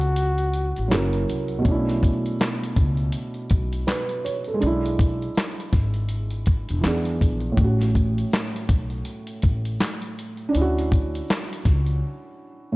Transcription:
Already playing: C#2 C#4 D4 E4 F#4
0.01 closed hi-hat, shaker
0.16 closed hi-hat, shaker
0.38 closed hi-hat, shaker
0.53 closed hi-hat
0.76 A1, closed hi-hat, shaker
0.88 F#1 F#3 C#4, snare, shaker
0.92 E4 A#4, clap, closed hi-hat
1.13 closed hi-hat, shaker
1.28 C2, closed hi-hat, shaker
1.48 closed hi-hat, shaker
1.59 B2 A3
1.65 B1 C#4 D4, kick, closed hi-hat, shaker
1.71 E4
1.88 snare, closed hi-hat, shaker
2.02 kick, closed hi-hat, shaker
2.25 closed hi-hat, shaker
2.39 snare, clap, closed hi-hat, shaker
2.63 closed hi-hat, shaker
2.76 C#2, kick, closed hi-hat, shaker
2.97 closed hi-hat, shaker
3.12 closed hi-hat, shaker
3.34 closed hi-hat, shaker
3.50 B1, kick, closed hi-hat
3.73 closed hi-hat, shaker
3.87 B4, snare, clap, closed hi-hat, shaker
4.09 closed hi-hat, shaker
4.24 C#5, closed hi-hat, shaker
4.44 A4, closed hi-hat, shaker
4.54 G#3
4.60 B1 D4, closed hi-hat, shaker
4.66 E4
4.84 closed hi-hat, shaker
4.99 kick, closed hi-hat, shaker
5.21 closed hi-hat, shaker
5.35 snare, clap, closed hi-hat, shaker
5.59 closed hi-hat, shaker
5.73 G#1, kick, snare, closed hi-hat, shaker
5.94 closed hi-hat, shaker
6.09 closed hi-hat, shaker
6.30 closed hi-hat, shaker
6.46 kick, closed hi-hat
6.69 E1, closed hi-hat, shaker
6.81 E2 E3 B3, snare, clap, closed hi-hat, shaker
6.85 D4 G#4
7.05 closed hi-hat, shaker
7.20 A#1, kick, closed hi-hat, shaker
7.40 closed hi-hat, shaker
7.52 A2 A3
7.57 A1 C#4, kick, closed hi-hat, shaker
7.64 F#4
7.80 snare, closed hi-hat, shaker
7.95 kick, closed hi-hat, shaker
8.18 closed hi-hat, shaker
8.31 snare, clap, closed hi-hat, shaker
8.55 closed hi-hat, shaker
8.69 B1, kick, closed hi-hat, shaker
8.90 closed hi-hat, shaker
9.05 closed hi-hat, shaker
9.27 closed hi-hat, shaker
9.42 A1, kick, closed hi-hat
9.65 closed hi-hat, shaker
9.79 snare, clap, closed hi-hat, shaker
10.02 closed hi-hat, shaker
10.17 closed hi-hat, shaker
10.37 closed hi-hat, shaker
10.49 D4
10.53 D2 C#4, closed hi-hat, shaker
10.57 E4
10.61 F#4
10.77 closed hi-hat, shaker
10.91 kick, closed hi-hat, shaker
11.14 closed hi-hat, shaker
11.28 snare, clap, closed hi-hat, shaker
11.52 closed hi-hat, shaker
11.65 C#2, kick, snare, closed hi-hat, shaker
11.86 closed hi-hat, shaker
12.72 A2

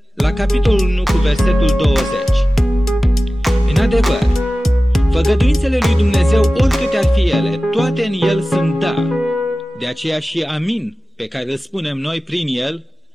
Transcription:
0.19 F#1 F#3 A3 G#4, kick, closed hi-hat
0.50 G#4, closed hi-hat
0.65 F#3 A3 G#4, kick
0.79 closed hi-hat
1.08 G#1 F#3 A3 G#4 B4, snare, clap, closed hi-hat
1.38 F#1 F#3 A3 G#4 C#5, closed hi-hat
1.69 closed hi-hat
1.84 B1 F#3 A3 G#4, kick
1.98 C#5, snare, clap, closed hi-hat
2.28 F#1, closed hi-hat
2.57 G#1 F#3 B3 G#4, kick, closed hi-hat
2.87 G#4, closed hi-hat
3.03 F#3 B3 G#4, kick
3.17 closed hi-hat
3.46 A1 F#3 B3 G#4 B4, snare, clap, closed hi-hat
3.76 G#1 F#3 B3 G#4 B4, kick, closed hi-hat
4.05 G#4, snare, clap, closed hi-hat
4.21 C#2 F#3 B3 G#4, kick
4.35 B4, closed hi-hat
4.65 B1, closed hi-hat
4.95 C#2 E3 C#4 G#4, kick, closed hi-hat
5.25 G#4, closed hi-hat
5.40 E3 C#4 G#4, kick
5.55 closed hi-hat
5.84 D#2 E3 C#4 G#4 B4, snare, clap, closed hi-hat
6.13 C#2 E3 C#4 G#4 C#5, closed hi-hat
6.44 closed hi-hat
6.59 E2 E3 C#4 G#4, kick
6.73 C#5, snare, clap, closed hi-hat
7.03 B1, closed hi-hat
7.32 E3 C#4 G#4
7.63 G#4
7.78 E3 C#4 G#4
8.22 E3 C#4 G#4 B4
8.51 E3 C#4 G#4 C#5
8.81 G#4
8.97 E3 C#4 G#4
9.11 B4

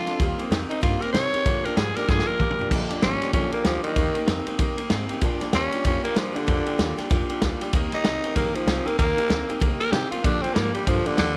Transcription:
Already playing: F4
0.06 F2 D3 D4 A4, muted upright bass stroke, snare, ride
0.10 C4
0.19 D#2 D#3 G3 A#3 C4 G4 A#4, kick, ride
0.39 D#3 A#3 C4 G4 A#4, ride
0.50 F2 D#3 G3 C4 G4 A#4, snare, ride
0.69 D#3 C4 D#4 G4 A#4, muted upright bass stroke, ride
0.81 G2 D#3 G3 A#3 C4 F4 G4 A#4, kick, ride
1.01 D#3 A#3 C4 G4 A#4, muted upright bass stroke, ride
1.13 C3 D#3 G3 C4 C#5, snare, ride
1.17 G4 A#4
1.33 D#3 C4 G4 A#4, muted upright bass stroke, ride
1.45 A#2 D3 F3 A#3 D4 G4, kick, ride
1.64 A#2 F3 A#3 D4 G4 A#4, muted upright bass stroke, ride
1.69 F3
1.77 G#2 A#2 F3 G3 A#3 D4 G#4, snare, ride
1.81 G4
1.95 A#2 F3 G3 A#3 D4 G4 A#4, muted upright bass stroke, snare, ride
2.08 G2 A#2 D3 F3 A#3 D4 G4 G#4, kick, snare
2.19 snare
2.27 A#2 F3 A#3 D4 G4 A#4, muted upright bass stroke
2.39 A#2 F3 G3 A#3 D4, kick, mid tom
2.51 mid tom
2.58 A#2 G3 A#3 D4 G4, muted upright bass stroke, floor tom
2.62 F3
2.71 A#1 A#2 D3 F3 A#3 D4 G4, kick, crash
2.89 A#2 F3 A#3 D4 G4, muted upright bass stroke, ride
3.01 G#1 A#2 F3 G3 A#3 C#4 G4, snare, ride
3.21 A#2 G3 A#3 D4 G4, muted upright bass stroke, snare, ride
3.25 F3
3.33 A#1 A#2 D3 F3 A#3 C#4 D4 G4, kick, ride
3.51 A#2 F3 A#3 D4 G4, muted upright bass stroke, ride
3.55 F3 A#3
3.64 D2 A#2 F3 G3 A#3 D4, snare, ride
3.68 G4
3.83 A#2 D#3 G3 D4 G4, ride
3.88 F3 A#3
3.96 D#2 C3 D#3 A#3 D#4 G4 A#4, kick, ride
4.15 D#3 A#3 D#4 G4 A#4, muted upright bass stroke, ride
4.20 A#3
4.27 F2 D#3 A#3 C4 D#4 A#4, snare, ride
4.31 G4
4.46 D#3 A#3 C4 D#4 G4 A#4, muted upright bass stroke, ride
4.58 G2 C3 D#3 A#3 D#4 G4 A#4, kick, ride
4.77 D#3 A#3 D#4 G4 A#4, muted upright bass stroke, ride
4.82 A#3
4.90 G#2 D#3 A#3 C4 D#4 G4 A#4, snare, ride
5.09 D#3 C4 D#4 G4 A#4, muted upright bass stroke, ride
5.13 A#3
5.21 A#2 F3 A#3 D4 F4 G4, kick, ride
5.40 A#2 F3 D4 F4 G4, muted upright bass stroke, snare, ride
5.53 D#2 A#2 G3 A#3 C#4 D4 F4 G4, snare, ride
5.71 A#2 G3 D4 F4 G4, ride
5.84 F2 A#2 F3 A#3 C#4 D4 F4 G4, kick, snare, ride
6.02 A#2 F3 A#3 D4 F4 G4, muted upright bass stroke, ride
6.14 G2 A#2 F3 G3 A#3 D4 F4 G4, snare, ride
6.33 A#2 D3 G3 D4 F4 G4, muted upright bass stroke, ride
6.47 F2 A#2 F3 A#3 D4 F4 G4, kick, ride
6.66 A#2 F3 D4 F4 G4, muted upright bass stroke, ride
6.78 D#2 A#2 G3 A#3 D4 F4 G4, snare, ride
6.97 A#2 G3 D4 F4 G4, muted upright bass stroke, snare, ride
7.10 F2 A#2 F3 A#3 D4 F4 G4, kick, snare, ride
7.28 A#2 F3 D4 F4 G4, muted upright bass stroke, ride
7.42 D2 A#2 G3 A#3 D4 F4, kick, snare, ride
7.46 G4
7.61 A#2 G3 D4 F4 G4, snare, ride
7.73 D#2 C3 D#3 A#3 D#4 G4 A#4, kick, ride
7.92 D#3 A#3 D#4 G4 A#4, muted upright bass stroke, snare, ride
7.97 A#3
8.04 C2 D#3 A#3 C4 D#4 A#4, snare, ride
8.08 G4
8.24 D#3 A#3 C4 D#4 G4 A#4, ride
8.34 A#1 C3 D#3 A#3 D#4 G4 A#4, kick, ride
8.55 D#3 F3 A#3 D#4 G4 A#4, muted upright bass stroke, ride
8.66 C2 D#3 A#3 C4 D#4 G4 A#4, snare, ride
8.85 D#3 A#3 C4 D#4 G4 A#4, muted upright bass stroke, ride
8.98 D#2 C3 D#3 A#3 D#4 G4 A#4, kick, ride
9.18 D#3 A#3 D#4 G4 A#4, muted upright bass stroke, ride
9.22 A#3
9.29 D2 D#3 A#3 C4 D#4 G4 A#4, snare, ride
9.48 D#3 C4 D#4 G4 A#4, ride
9.52 A#3
9.60 C2 C3 D#3 A#3 D#4 G4 A#4, kick, ride
9.80 D#3 A#3 D#4 G4 A#4, ride
9.91 C3 D#3 A#3 C4 D#4 G4, snare, ride
9.95 G4 A#4
10.11 D#3 A#3 C4 D#4 F4 G4 A#4, muted upright bass stroke, ride
10.23 A#2 D3 F3 A#3 D4 G4, kick, ride
10.42 A#2 F3 C4 D4 G4, muted upright bass stroke, ride
10.47 F3 A#3
10.54 G#2 A#2 F3 G3 A#3, snare, ride
10.59 D4 G4
10.74 A#2 G3 A#3 D4 G4, muted upright bass stroke, ride
10.79 F3
10.87 G2 A#2 D3 F3 A#3 D4 G4, kick, snare, ride
11.05 A#2 D3 F3 A#3 D4 G4, muted upright bass stroke, ride
11.18 D#2 A#2 D3 F3 G3 A#3 G4, snare, ride

